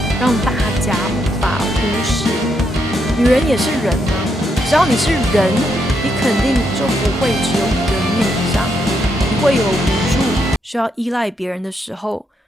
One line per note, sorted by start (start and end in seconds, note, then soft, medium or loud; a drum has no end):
0.00 0.12 G5 loud
0.10 0.20 G1 loud
0.10 0.25 G2 medium
0.10 0.25 D3 medium
0.10 0.25 G3 medium
0.10 0.25 B3 loud
0.10 0.26 D4 medium
0.10 0.29 E5 loud
0.10 kick medium
0.26 0.48 G1 medium
0.26 0.41 G2 medium
0.26 0.42 D3 medium
0.26 0.41 G3 medium
0.26 0.41 B3 medium
0.26 0.44 D5 loud
0.26 snare loud
0.26 open hi-hat medium
0.42 0.57 G2 medium
0.42 0.58 D3 medium
0.42 0.57 G3 medium
0.42 0.57 B3 medium
0.42 1.42 B4 medium
0.42 kick medium
0.58 0.70 G1 medium
0.58 0.75 G2 medium
0.58 0.75 D3 loud
0.58 0.74 G3 medium
0.58 0.75 B3 medium
0.58 0.75 D4 medium
0.58 kick loud
0.58 open hi-hat medium
0.76 0.87 G1 medium
0.76 0.91 G2 medium
0.76 0.91 D3 medium
0.76 0.90 G3 medium
0.76 0.91 B3 medium
0.76 kick medium
0.91 1.03 G1 medium
0.91 1.08 G2 medium
0.91 1.08 D3 loud
0.91 1.07 G3 medium
0.91 1.08 B3 loud
0.91 1.08 D4 loud
0.91 snare loud
0.91 open hi-hat medium
1.08 1.20 G1 medium
1.08 1.24 G2 medium
1.08 1.24 D3 medium
1.08 1.22 G3 medium
1.08 1.24 B3 medium
1.24 1.36 G1 medium
1.24 1.41 G2 medium
1.24 1.41 D3 medium
1.24 1.40 G3 medium
1.24 1.40 B3 medium
1.24 kick loud
1.24 open hi-hat soft
1.41 1.53 G1 medium
1.41 1.58 G2 medium
1.41 1.58 D3 loud
1.41 1.56 G3 medium
1.41 1.57 B3 loud
1.41 1.58 D4 medium
1.41 kick loud
1.57 1.70 G1 medium
1.57 1.74 G2 medium
1.57 1.74 D3 medium
1.57 1.73 G3 medium
1.57 1.73 B3 medium
1.57 1.95 A4 medium
1.57 snare loud
1.57 open hi-hat medium
1.75 1.86 D#2 medium
1.75 1.89 D#3 medium
1.75 1.90 A#3 medium
1.75 1.90 D#4 medium
1.75 kick loud
1.90 2.03 D#2 medium
1.90 2.07 D#3 medium
1.90 2.07 A#3 medium
1.90 2.07 D#4 loud
1.90 2.28 G4 medium
1.90 open hi-hat medium
2.09 2.19 D#2 medium
2.09 2.23 D#3 medium
2.09 2.24 A#3 medium
2.09 kick medium
2.25 2.36 D#2 medium
2.25 2.40 D#3 medium
2.25 2.41 A#3 medium
2.25 2.41 D#4 medium
2.25 2.61 A#4 medium
2.25 snare loud
2.25 open hi-hat medium
2.42 2.52 D#2 medium
2.42 2.56 D#3 medium
2.42 2.57 A#3 medium
2.59 2.70 D#2 medium
2.59 2.73 D#3 medium
2.59 2.74 A#3 medium
2.59 4.24 G4 loud
2.59 kick loud
2.59 open hi-hat medium
2.74 2.85 D#2 medium
2.74 2.90 D#3 medium
2.74 2.91 A#3 medium
2.74 2.91 D#4 loud
2.74 kick medium
2.92 3.14 D#2 medium
2.92 3.06 D#3 medium
2.92 3.07 A#3 medium
2.92 snare loud
2.92 open hi-hat medium
3.07 3.22 D#3 medium
3.07 3.23 A#3 medium
3.07 kick medium
3.25 3.36 D#2 medium
3.25 3.39 D#3 medium
3.25 3.40 A#3 medium
3.25 3.41 D#4 medium
3.25 kick loud
3.25 open hi-hat medium
3.40 3.52 D#2 medium
3.40 3.55 D#3 medium
3.40 3.56 A#3 medium
3.40 kick medium
3.57 3.68 D#2 medium
3.57 3.73 D#3 medium
3.57 3.73 A#3 medium
3.57 3.74 D#4 medium
3.57 snare loud
3.57 open hi-hat medium
3.74 3.84 D#2 loud
3.74 3.89 D#3 medium
3.74 3.89 A#3 medium
3.91 4.02 D#2 medium
3.91 4.05 D#3 medium
3.91 4.06 A#3 medium
3.91 kick loud
3.91 open hi-hat medium
4.06 4.18 D#2 medium
4.06 4.21 D#3 medium
4.06 4.22 A#3 medium
4.06 4.23 D#4 medium
4.06 kick medium
4.23 4.45 D#2 medium
4.23 4.38 D#3 medium
4.23 4.38 A#3 medium
4.23 snare medium
4.39 4.54 D#3 medium
4.39 4.55 A#3 medium
4.39 snare medium
4.56 4.71 F1 medium
4.56 4.87 F2 medium
4.56 4.88 C3 loud
4.56 4.88 F3 medium
4.56 4.89 A3 medium
4.56 4.90 C4 loud
4.56 4.90 F4 medium
4.56 4.88 G5 loud
4.56 kick loud
4.56 crash loud
4.73 4.87 F1 medium
4.89 5.04 F1 medium
4.89 5.05 F2 medium
4.89 5.04 C3 medium
4.89 5.06 F3 medium
4.89 5.06 A3 medium
4.89 5.06 C4 medium
4.89 5.04 F4 loud
4.89 5.28 F5 loud
4.89 snare loud
4.89 open hi-hat medium
5.05 5.21 F2 medium
5.05 5.22 C3 medium
5.05 5.22 F3 medium
5.05 5.23 A3 medium
5.05 5.24 C4 medium
5.05 5.24 F4 loud
5.05 kick medium
5.22 5.37 F1 medium
5.22 5.53 F2 medium
5.22 5.55 C3 medium
5.22 5.54 F3 medium
5.22 5.55 A3 loud
5.22 5.56 C4 loud
5.22 5.57 F4 loud
5.22 kick loud
5.22 open hi-hat medium
5.27 5.46 D5 loud
5.39 5.53 F2 medium
5.45 5.78 C5 medium
5.55 5.69 F1 medium
5.55 5.71 F2 medium
5.55 5.71 C3 medium
5.55 5.73 F3 medium
5.55 5.73 A3 medium
5.55 5.73 C4 medium
5.55 5.71 F4 medium
5.55 snare loud
5.55 open hi-hat medium
5.72 5.86 F1 medium
5.72 5.88 F2 medium
5.72 5.88 C3 medium
5.72 5.89 F3 medium
5.72 5.89 A3 medium
5.72 5.91 C4 medium
5.72 5.88 F4 medium
5.77 5.91 D5 medium
5.89 6.03 C2 loud
5.89 6.21 C3 medium
5.89 6.21 E3 medium
5.89 6.22 G3 loud
5.89 6.23 C4 medium
5.89 6.22 E4 loud
5.89 kick loud
5.89 open hi-hat medium
5.94 6.87 E5 loud
6.05 6.19 C2 medium
6.21 6.35 G2 medium
6.21 6.39 C3 medium
6.21 6.39 E3 medium
6.21 6.38 G3 medium
6.21 6.38 C4 medium
6.21 6.37 E4 loud
6.21 snare loud
6.21 open hi-hat medium
6.38 6.53 G2 loud
6.38 6.54 C3 medium
6.38 6.54 E3 medium
6.38 6.54 G3 medium
6.38 6.56 C4 loud
6.38 6.56 E4 loud
6.38 kick medium
6.55 6.69 G1 medium
6.55 6.86 C3 medium
6.55 6.87 E3 loud
6.55 6.87 G3 loud
6.55 6.88 C4 loud
6.55 6.88 E4 loud
6.55 kick loud
6.55 open hi-hat medium
6.71 6.85 G2 medium
6.87 7.01 C2 loud
6.87 7.03 C3 medium
6.87 7.04 E3 loud
6.87 7.04 G3 medium
6.87 7.05 C4 medium
6.87 7.04 E4 loud
6.87 snare loud
6.87 open hi-hat medium
7.04 7.19 F1 medium
7.04 7.21 F2 loud
7.04 7.20 C3 loud
7.04 7.23 F3 medium
7.04 7.23 A3 loud
7.04 7.23 C4 loud
7.04 7.22 F4 loud
7.04 kick loud
7.21 7.35 F1 medium
7.21 7.54 F2 loud
7.21 7.53 C3 loud
7.21 7.56 F3 medium
7.21 7.55 A3 medium
7.21 7.55 C4 medium
7.21 7.54 F4 loud
7.21 7.55 G5 loud
7.21 open hi-hat medium
7.37 7.51 F1 medium
7.54 7.68 F1 medium
7.54 7.69 F2 medium
7.54 7.69 C3 medium
7.54 7.70 F3 medium
7.54 7.70 A3 medium
7.54 7.71 C4 medium
7.54 7.71 F4 medium
7.54 7.89 F5 loud
7.54 snare loud
7.54 open hi-hat medium
7.70 7.87 F2 medium
7.70 7.85 F2 medium
7.70 7.86 C3 medium
7.70 7.88 F3 medium
7.70 7.88 A3 loud
7.70 7.87 C4 loud
7.70 7.87 F4 loud
7.70 kick medium
7.87 8.01 F1 medium
7.87 8.19 F2 medium
7.87 8.18 C3 loud
7.87 8.22 F3 loud
7.87 8.22 A3 medium
7.87 8.20 C4 loud
7.87 8.20 F4 loud
7.87 8.22 D5 loud
7.87 kick loud
7.87 open hi-hat medium
8.03 8.17 F2 medium
8.19 8.35 F1 loud
8.19 8.36 F2 medium
8.19 8.35 C3 medium
8.19 8.37 F3 medium
8.19 8.37 A3 medium
8.19 8.39 C4 loud
8.19 8.39 F4 loud
8.19 8.39 E5 medium
8.19 snare loud
8.19 open hi-hat medium
8.36 8.50 F1 medium
8.36 8.53 F2 medium
8.36 8.52 C3 loud
8.36 8.54 F3 medium
8.36 8.53 A3 medium
8.36 8.53 C4 medium
8.36 8.52 F4 medium
8.36 9.03 F5 medium
8.53 8.68 F1 medium
8.53 8.85 F2 medium
8.53 8.85 C3 loud
8.53 8.87 F3 medium
8.53 8.86 A3 loud
8.53 8.85 C4 loud
8.53 8.85 F4 loud
8.53 kick loud
8.53 open hi-hat medium
8.69 8.83 F1 medium
8.86 9.00 C2 medium
8.86 9.00 F2 medium
8.86 9.01 C3 medium
8.86 9.01 F3 medium
8.86 9.01 A3 medium
8.86 9.02 C4 medium
8.86 9.03 F4 medium
8.86 snare loud
8.86 open hi-hat medium
9.01 9.17 C2 loud
9.01 9.18 F2 medium
9.01 9.17 C3 medium
9.01 9.19 F3 loud
9.01 9.19 A3 loud
9.01 9.18 C4 medium
9.01 9.18 F4 medium
9.01 kick loud
9.06 9.51 F2 medium
9.18 9.34 C2 medium
9.18 9.52 F2 medium
9.18 9.52 C3 medium
9.18 9.53 F3 medium
9.18 9.53 A3 medium
9.18 9.52 C4 loud
9.18 9.51 F4 loud
9.18 kick loud
9.18 snare medium
9.36 9.50 C2 medium
9.36 snare medium
9.53 9.67 F1 loud
9.53 9.68 F2 medium
9.53 9.68 C3 medium
9.53 9.68 F3 medium
9.53 9.69 A3 medium
9.53 9.70 C4 medium
9.53 9.70 F4 loud
9.53 snare medium
9.69 9.83 F1 medium
9.69 9.83 F2 medium
9.69 9.84 C3 medium
9.69 9.85 F3 medium
9.69 9.85 A3 medium
9.69 9.85 C4 medium
9.69 9.86 F4 medium
9.69 snare medium
9.85 10.02 F1 medium
9.85 10.02 F2 medium
9.85 10.02 C3 loud
9.85 10.01 F3 loud
9.85 10.01 A3 loud
9.85 10.01 C4 loud
9.85 10.56 F4 loud
9.85 10.07 A4 medium
9.85 kick loud
9.85 crash loud
10.01 10.18 F1 medium
10.01 10.17 F2 medium
10.01 10.18 C3 medium
10.01 10.19 F3 medium
10.01 10.19 A3 medium
10.01 10.20 C4 medium
10.01 10.22 B4 medium
10.12 kick medium
10.18 10.34 F1 medium
10.18 10.35 F2 medium
10.18 10.34 C3 medium
10.18 10.34 F3 medium
10.18 10.33 A3 loud
10.18 10.34 C4 loud
10.18 10.40 A4 medium
10.18 snare loud
10.18 open hi-hat medium
10.34 10.52 A1 loud
10.34 10.50 F2 loud
10.34 10.51 C3 medium
10.34 10.51 F3 loud
10.34 10.51 A3 loud
10.34 10.52 C4 loud
10.34 kick medium
10.39 10.56 E5 medium
10.51 10.56 F2 medium
10.51 10.56 C3 medium
10.51 10.56 F3 loud
10.51 10.56 A3 medium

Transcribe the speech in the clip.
让大家无法忽视。女人也是人呢，只要你是人，你肯定就不会只有一个面上。你会有无助、需要依赖别人的时候，